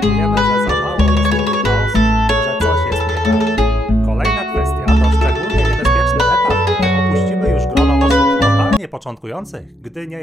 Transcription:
0.02 upright bass G#1, nylon-string guitar G#3, mandolin G#4
0.34 nylon-string guitar F#4 G#4 B4, mandolin B4
0.67 upright bass D2, nylon-string guitar F#4 G#4 B4, mandolin D5
0.97 upright bass D2, nylon-string guitar G#3, mandolin C#5
1.08 mandolin C#5
1.17 mandolin C#5
1.25 mandolin C#5
1.31 nylon-string guitar F#4 G#4 B4, mandolin C#5
1.39 mandolin C#5
1.47 mandolin C#5
1.53 mandolin C#5
1.63 upright bass G#1, nylon-string guitar F#4 G#4 B4, mandolin B4
1.94 upright bass A1, nylon-string guitar A3, mandolin A4
2.29 nylon-string guitar G#4 A4 C#5, mandolin C#5
2.60 upright bass E2, nylon-string guitar G#4 A4 C#5, mandolin B4
2.91 upright bass E2, nylon-string guitar E3, mandolin A4
3.00 mandolin A4
3.09 mandolin A4
3.17 mandolin A4
3.25 nylon-string guitar A3 G#4 C#5, mandolin A4
3.32 mandolin A4
3.40 mandolin A4
3.47 mandolin A4
3.57 upright bass A1, nylon-string guitar E4 G#4 C#5, mandolin G#4
3.88 upright bass A1, nylon-string guitar A3
4.23 nylon-string guitar F#4 A4 E5, mandolin F#4
4.54 upright bass C#2, nylon-string guitar F#4 A4 E5
4.86 upright bass C#2, nylon-string guitar A3, mandolin A4
4.96 mandolin A4
5.04 mandolin A4
5.12 mandolin A4
5.21 nylon-string guitar F#4 A4 E5, mandolin A4
5.28 mandolin A4
5.35 mandolin A4
5.43 mandolin A4
5.50 upright bass A1, nylon-string guitar F#4 A4 E5, mandolin A4
5.58 mandolin A4
5.65 mandolin A4
5.73 mandolin A4
5.82 upright bass B1, nylon-string guitar B3, mandolin C#5
6.16 nylon-string guitar A4 B4 D5, mandolin B4
6.48 upright bass F#2, nylon-string guitar A4 B4 D5, mandolin A4
6.67 mandolin G#4
6.79 upright bass F#2, nylon-string guitar F#3, mandolin F#4
7.13 nylon-string guitar A4 B4 D5
7.43 upright bass B1, nylon-string guitar A4 B4 D5
7.75 upright bass C#2, nylon-string guitar C#4, mandolin G#4
8.01 mandolin C#5
8.09 nylon-string guitar G#4 B4 F5, mandolin B4
8.39 upright bass G#1, nylon-string guitar C#4 B4 F5, mandolin D5
8.70 upright bass G#1, nylon-string guitar G#3, mandolin C#5

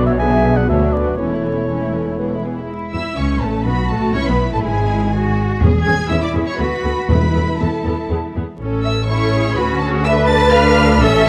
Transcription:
Already playing: double bass section B1, cello section B2, clarinet F#4
0.05 viola section F#3, violin section D4 F#4, flute section C#5, cor anglais E5
0.18 viola section D3, violin section B3 D4, clarinet G#4, flute section E5, cor anglais G#5
0.30 viola section F#3, violin section D4 F#4
0.43 viola section D3, violin section B3 D4
0.55 viola section F#3, violin section D4 F#4, flute section D5, cor anglais F#5
0.68 cello section D2, double bass section D2, viola section D3, violin section B3 D4, french horn section B3 F#4, clarinet F#4, flute section C#5, cor anglais E5
0.81 viola section F#3, violin section D4 F#4
0.93 viola section D3, violin section B3 D4, flute section B4, cor anglais D5
1.06 viola section F#3, violin section D4 F#4
1.17 double bass section E1, cello section E2, viola section E3, french horn section A3 A4, violin section C#4 A4, clarinet E4, flute section A4, cor anglais C#5
1.30 viola section A3, violin section E4
1.43 viola section E3, violin section C#4 A4
1.56 viola section A3, violin section E4
1.69 viola section E3, violin section C#4 A4
1.81 viola section A3, violin section E4
1.94 viola section E3, violin section C#4 A4
2.06 viola section A3, violin section E4
2.18 viola section E3, french horn section G#3 B4, violin section B3 G#4
2.32 viola section G#3, violin section E4
2.44 viola section E3, violin section B3 G#4
2.57 viola section G#3, violin section E4
2.69 cello section E4
2.93 double bass section E2, viola section E4, violin section E5 E6
3.17 double bass section C#2, cello section C#4, viola section C#4, violin section C#5 C#6
3.42 double bass section A1, viola section A3, violin section A4 A5
3.66 double bass section B1, viola section B3, cello section F#4, violin section B4 B5
3.91 double bass section A1, viola section A3, violin section A4 A5
4.15 double bass section C#2, viola section C#4, cello section E4, violin section C#5 C#6
4.28 double bass section B1, viola section B3, violin section B4 B5
4.53 double bass section A1, viola section A3, violin section A4 A5
4.65 double bass section G#1, viola section G#3, violin section G#4 G#5
5.13 cello section F#4
5.61 timpani E2, double bass section E2, viola section C#4 G#4, cello section G#4
5.85 double bass section E2, viola section C#4 G#4, violin section G#5 G#6
6.10 double bass section E2, viola section C#4 G#4, cello section E4, violin section E5 E6
6.22 violin section D5 D6
6.34 double bass section E2, viola section C#4 G#4
6.46 violin section C#5 C#6
6.58 double bass section D2, viola section B3 A4, cello section F#4, violin section B4 B5
6.83 double bass section D2, viola section B3 A4
7.08 double bass section E2, timpani E2, viola section B3 A4, cello section E4, violin section B4 B5
7.34 double bass section E2, viola section B3 A4
7.59 double bass section E2, viola section B3 A4, violin section A4 A5
7.85 double bass section E2, viola section B3 A4
8.10 double bass section E2, viola section B3 G#4
8.35 double bass section E2, viola section B3 G#4
8.60 double bass section A1, viola section C#4 A4
8.84 violin section E5 E6
9.07 viola section C#4 A4, cello section E4, violin section C#5 C#6
9.33 viola section G#4
9.57 double bass section D2, viola section C#4 F#4, cello section F#4, violin section B4 B5
9.80 viola section G#4, violin section A4 A5
10.04 viola section D4 A4, cello section B4, violin section E5 E6
10.29 violin section A5 A6
10.53 viola section D4 A4, violin section F5 F6
11.02 double bass section A1, viola section C#4 A4, cello section A4, violin section E5 E6

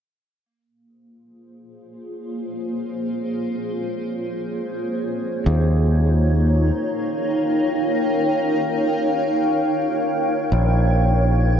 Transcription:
0.42 ambient pad A#3
0.66 ambient pad F4
0.73 ambient pad G#4
0.87 ambient pad C5
1.43 ambient pad C#5
5.46 fingered electric bass D#2, ambient pad D#4
5.80 ambient pad A#4
5.99 ambient pad F5
6.07 ambient pad G5
10.52 fingered electric bass A#1, ambient pad A#3
10.83 ambient pad F4 G#4
11.29 ambient pad C5

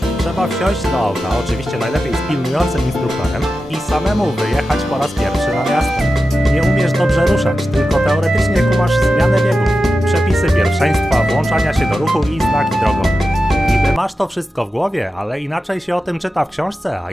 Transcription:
Already playing: nylon-string guitar C3
0.02 nylon-string guitar G3 A#3 E4, cavaquinho A#4 C5 E5, kick, ride
0.19 nylon-string guitar G2, kick, cross-stick, ride
0.36 nylon-string guitar G3 A#3 E4, cavaquinho A#4 C5 E5
0.50 cavaquinho E4 A#4 C5 E5, cross-stick, ride
0.66 cavaquinho A#4 C5 E5, kick, ride
0.84 nylon-string guitar F3 C4 E4 A4, cavaquinho E4 A4 C5 F5, kick, cross-stick, ride
1.02 muted cavaquinho stroke
1.14 nylon-string guitar C4 E4 A4, cavaquinho E4 A4 C5 F5, cross-stick, ride
1.30 cavaquinho A4 C5 F5, kick, ride
1.49 nylon-string guitar C3, kick, cross-stick, ride
1.66 nylon-string guitar C4 E4 A4, cavaquinho A4 C5 F5
1.79 cavaquinho E4 A4 C5 F5, cross-stick, ride
1.95 cavaquinho A4 C5 F5, kick, ride
2.12 nylon-string guitar F3 C4 E4 A4, cavaquinho E4 A4 C5 F5, kick, cross-stick, ride
2.29 cavaquinho A4 C5 F5
2.44 muted cavaquinho stroke, cross-stick, ride
2.60 nylon-string guitar C4 E4 A4, cavaquinho A4 C5 F5, kick, ride
2.78 nylon-string guitar C3, kick, cross-stick, ride
2.94 nylon-string guitar C4 E4 A4, cavaquinho A4 C5 F5
3.09 cavaquinho E4 A4 C5 F5, cross-stick, ride
3.24 nylon-string guitar C4 F4 A4, cavaquinho A4 C5 F5, kick, ride
3.42 nylon-string guitar D3, cavaquinho F4 A4 C5 D5, kick, cross-stick, ride
3.59 muted cavaquinho stroke
3.73 cavaquinho F4 A4 C5 D5, cross-stick, ride
3.89 nylon-string guitar C4 F4 A4, cavaquinho A4 C5 D5, kick, ride
4.06 nylon-string guitar A2, kick, cross-stick, ride
4.24 cavaquinho A4 C5 D5
4.38 nylon-string guitar C4 F4 A4, cavaquinho F4 A4 C5 D5, cross-stick, ride
4.53 cavaquinho A4 C5 D5, kick, ride
4.70 nylon-string guitar G2 F3 B3 D4, cavaquinho F4 G4 B4 D5, kick, cross-stick, ride
4.87 cavaquinho G4 B4 D5
5.01 muted cavaquinho stroke, cross-stick, ride
5.16 nylon-string guitar F3 B3 D4, cavaquinho G4 B4 D5, kick, ride
5.35 nylon-string guitar D3, flute D5, kick, cross-stick, ride
5.50 cavaquinho G4 B4 D5, flute F5
5.64 nylon-string guitar F3 B3 D4, cavaquinho F4 G4 B4 D5, cross-stick, ride
5.68 flute G5
5.81 cavaquinho G4 B4 D5, kick, ride
5.99 upright bass C2, nylon-string guitar C3 E3 A3 D4, flute E5, kick, closed hi-hat
6.16 cross-stick
6.30 nylon-string guitar E3 A3 D4, flute E5, closed hi-hat
6.45 kick, cross-stick, closed hi-hat
6.63 nylon-string guitar G2 E3 A3 D4, upright bass C3, kick, closed hi-hat
6.79 cross-stick
6.94 flute C5, cross-stick, closed hi-hat
7.09 kick
7.27 upright bass G2, nylon-string guitar C3 E3 A3 D4, kick, cross-stick, closed hi-hat
7.45 flute C5
7.58 cross-stick, closed hi-hat
7.74 nylon-string guitar E3 A3 D4, flute D5, kick
7.91 upright bass G2, nylon-string guitar G2, flute C5, kick, cross-stick, closed hi-hat
8.08 flute D5, cross-stick
8.23 flute E5, closed hi-hat
8.38 nylon-string guitar G#3 D4 G4, kick, cross-stick
8.55 upright bass A#1, nylon-string guitar A#2, flute C5, kick, closed hi-hat
8.72 cross-stick
8.87 flute C5, closed hi-hat
9.02 nylon-string guitar G#3 D4 G4, kick, cross-stick, closed hi-hat
9.20 nylon-string guitar F2, upright bass A#2, kick, closed hi-hat
9.37 cross-stick
9.51 nylon-string guitar G#3 D4 G4, flute G#4, closed hi-hat
9.66 kick
9.83 upright bass F2, nylon-string guitar A#2 G#3 D4 G4, kick, cross-stick, closed hi-hat
10.01 flute G#4, closed hi-hat
10.15 cross-stick, closed hi-hat
10.30 nylon-string guitar G#3 D4 G4, flute A#4, kick, closed hi-hat
10.47 nylon-string guitar F2, upright bass F2, flute D5, kick, cross-stick, closed hi-hat
10.65 flute F5, cross-stick, closed hi-hat
10.79 nylon-string guitar G#3 D4 G4, flute G5, closed hi-hat
10.94 kick, cross-stick
11.11 upright bass A1, nylon-string guitar A2 G3 C4 E4, flute E5, kick, closed hi-hat
11.29 cross-stick
11.43 nylon-string guitar G3 C4 E4, flute E5, closed hi-hat
11.58 kick, cross-stick, closed hi-hat
11.76 upright bass A2, nylon-string guitar E3 G3 C4 E4, flute G5, kick, closed hi-hat
11.92 cross-stick
12.07 flute C6, cross-stick, closed hi-hat
12.23 kick
12.40 upright bass E2, nylon-string guitar A2 G3 C4 E4, flute A5, kick, cross-stick, closed hi-hat
12.71 flute A5, cross-stick, closed hi-hat
12.87 nylon-string guitar G3 C4 E4, kick
13.04 upright bass F#1, nylon-string guitar E3, flute E5, kick, cross-stick, closed hi-hat
13.20 flute G5, cross-stick
13.34 flute A5, closed hi-hat
13.50 nylon-string guitar D4 F4 A#4, flute G5, kick, cross-stick
13.68 upright bass G1, nylon-string guitar G3, kick, closed hi-hat
13.84 nylon-string guitar D4 F4 A#4, cross-stick

